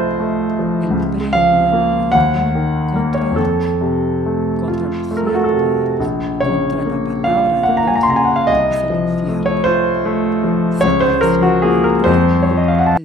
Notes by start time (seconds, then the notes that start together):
Already playing: C2 F3 A3 F4 C5 D#5
0.20 A3
0.59 F3
0.90 C#2
1.33 F3 F5
1.73 A#3 F4
2.12 D#2 F#5
2.55 D#3
2.96 A#3 A#4
3.14 C#5
3.31 F2
3.36 A4
3.81 C3
4.26 A3
4.68 F4
5.11 A3
5.17 A#4
5.27 A4
5.35 F#4
5.44 A4
5.54 C3
6.00 A#1
6.40 C#3 C#5
6.86 A#3
7.24 F4 F5
7.63 F#5
7.68 A#3
7.77 A#5
7.88 G#5
7.96 A#5
8.03 C6
8.08 C#3 A#5
8.16 G#5
8.25 F#5
8.36 F5
8.47 C2 D#5
8.90 F3
9.29 A3
9.46 C#5
9.64 F4 C5
10.05 A3
10.44 F3
10.81 C#2 C#5
11.00 C5
11.21 F3 A#4
11.42 F#4
11.62 A#3 F4 G#4
11.84 A#4
12.04 F2 C5
12.43 C#5
12.51 F3
12.57 D#5
12.68 F5
12.79 F#5
12.86 A5